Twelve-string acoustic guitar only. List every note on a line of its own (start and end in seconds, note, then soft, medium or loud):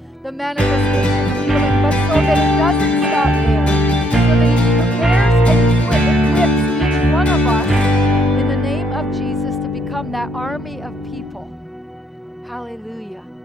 0.58 0.81 G2 medium
0.58 0.81 D3 medium
0.58 0.79 G3 medium
0.58 0.82 D4 medium
0.58 0.82 G4 medium
0.58 0.82 B4 medium
0.81 0.92 G3 soft
0.81 0.93 D4 medium
0.81 0.93 G4 medium
0.81 0.92 B4 medium
0.93 1.02 G3 soft
0.93 1.03 D4 soft
0.93 1.04 G4 soft
0.93 1.04 B4 medium
1.03 1.26 G2 medium
1.03 1.26 D3 medium
1.03 1.24 G3 medium
1.03 1.26 D4 medium
1.03 1.26 G4 medium
1.03 1.27 B4 medium
1.25 1.36 G3 soft
1.25 1.36 D4 soft
1.25 1.35 G4 soft
1.25 1.34 B4 medium
1.35 1.59 G3 soft
1.35 1.58 D4 soft
1.35 1.57 G4 soft
1.35 1.56 B4 medium
1.57 1.90 G3 soft
1.57 1.90 D4 soft
1.57 1.90 G4 soft
1.57 1.91 B4 soft
1.91 2.14 G2 medium
1.91 2.14 D3 medium
1.91 2.10 G3 medium
1.91 2.12 D4 medium
1.91 2.12 G4 medium
1.91 2.14 B4 medium
2.11 2.24 G3 medium
2.11 2.25 D4 medium
2.11 2.24 G4 medium
2.11 2.22 A4 medium
2.23 2.34 D4 soft
2.23 2.35 G4 soft
2.23 2.35 A4 medium
2.35 2.69 D3 medium
2.35 2.69 G3 medium
2.35 2.69 D4 medium
2.35 2.68 G4 medium
2.35 2.67 A4 medium
2.68 2.79 D4 soft
2.68 2.80 G4 soft
2.68 2.80 A4 medium
2.79 3.02 D3 medium
2.79 3.00 G3 medium
2.79 3.01 D4 medium
2.79 3.02 G4 medium
2.79 3.03 A4 medium
3.02 3.13 G3 soft
3.02 3.14 D4 medium
3.02 3.13 G4 medium
3.02 3.11 A4 medium
3.12 3.35 D4 soft
3.12 3.34 G4 soft
3.12 3.32 A4 medium
3.34 3.66 D4 soft
3.34 3.66 G4 soft
3.34 3.67 A4 medium
3.66 3.90 D3 medium
3.66 3.88 G3 medium
3.66 3.90 D4 medium
3.66 3.90 G4 medium
3.66 3.91 A4 medium
3.89 4.01 G3 medium
3.89 4.02 D4 medium
3.89 4.01 G4 medium
3.89 4.00 A4 medium
4.01 4.11 D4 soft
4.01 4.12 G4 soft
4.01 4.12 A4 soft
4.10 4.45 A#2 medium
4.10 4.46 D3 medium
4.10 4.46 F3 medium
4.10 4.46 A#3 medium
4.10 4.45 D4 medium
4.10 4.44 A#4 medium
4.45 4.56 F3 soft
4.45 4.57 A#3 soft
4.45 4.57 D4 medium
4.45 4.57 A#4 medium
4.56 4.79 A#2 medium
4.56 4.80 D3 medium
4.56 4.77 F3 medium
4.56 4.79 A#3 medium
4.56 4.80 D4 medium
4.56 4.80 A#4 medium
4.79 4.90 F3 medium
4.79 4.91 A#3 medium
4.79 4.90 D4 soft
4.79 4.90 A#4 medium
4.91 5.14 F3 soft
4.91 5.13 A#3 soft
4.91 5.13 D4 soft
4.91 5.11 A#4 medium
5.13 5.45 F3 soft
5.13 5.45 A#3 soft
5.13 5.46 D4 soft
5.13 5.46 A#4 medium
5.45 5.68 A#2 medium
5.45 5.69 D3 medium
5.45 5.68 F3 medium
5.45 5.68 A#3 medium
5.45 5.69 D4 medium
5.45 5.69 A#4 medium
5.69 5.80 F3 medium
5.69 5.80 A#3 medium
5.69 5.79 D4 medium
5.69 5.78 A#4 medium
5.79 5.91 F3 soft
5.79 5.91 A#3 soft
5.79 5.91 D4 soft
5.79 5.91 A#4 medium
5.91 6.24 D3 medium
5.91 6.25 A3 medium
5.91 6.25 D4 medium
5.91 6.24 F#4 medium
5.91 6.23 A4 medium
6.24 6.36 D4 soft
6.24 6.36 F#4 soft
6.24 6.35 A4 medium
6.35 6.58 D3 medium
6.35 6.56 A3 medium
6.35 6.57 D4 medium
6.35 6.58 F#4 medium
6.35 6.59 A4 medium
6.57 6.69 A3 soft
6.57 6.69 D4 soft
6.57 6.68 F#4 medium
6.57 6.67 A4 medium
6.68 6.92 D4 soft
6.68 6.91 F#4 soft
6.68 6.90 A4 medium
6.91 7.25 D4 soft
6.91 7.25 F#4 soft
6.91 7.25 A4 soft
7.26 7.48 D3 medium
7.26 7.46 A3 medium
7.26 7.47 D4 medium
7.26 7.48 F#4 medium
7.26 7.48 A4 medium
7.47 7.59 A3 medium
7.47 7.59 D4 medium
7.47 7.59 F#4 medium
7.47 7.57 A4 medium
7.58 7.71 D4 soft
7.58 7.71 F#4 soft
7.58 7.70 A4 soft
7.64 11.14 G2 medium
7.69 11.19 D3 medium
7.73 11.23 G3 medium
7.73 11.27 B3 medium
7.81 11.31 D4 medium
7.81 11.34 B4 medium